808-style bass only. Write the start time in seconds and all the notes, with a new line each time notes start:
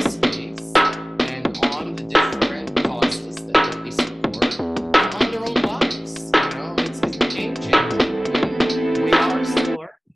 0.05 A1
0.75 A1
1.80 A1
2.32 C2
2.67 G1
2.85 A1
3.54 A1
4.59 E2
4.94 E1
5.46 G1
5.64 A1
6.33 A1
7.06 G#1
7.38 A1
7.91 C2
8.25 G1
8.43 A1
9.13 A1